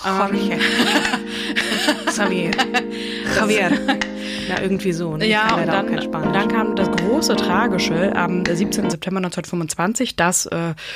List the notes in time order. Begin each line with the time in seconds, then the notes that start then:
0.29 G#3 A#3 D4 F4
0.34 A#4
1.05 finger snap
1.60 finger snap
2.16 G#3 A#3 D4 F4 G#4
2.25 A#4
2.53 finger snap
3.25 G#3 C4 D#4 G4, kick
3.31 C5
4.01 finger snap
4.38 kick
4.56 finger snap, kick
4.75 kick
5.12 kick
5.49 G3 C4 D#4 F4 C5, finger snap
5.56 A3
6.23 A#1 G#3 A#3 D4 F4 A#4, kick
6.79 D2 G#3 A#3 D4 F4 A#4, kick
6.98 finger snap
7.34 C2 G#3 A#3 D4 F4 G4
7.53 C2, kick
8.45 finger snap
8.64 A#1, kick
8.82 G1 G#3 A#3 D4 F4 A#4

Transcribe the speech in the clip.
Ähm, Jorge. Xavier. Javier. Ja, irgendwie so. Ne? Ja, und dann, und dann kam das große Tragische am 17. September 1925, das, äh,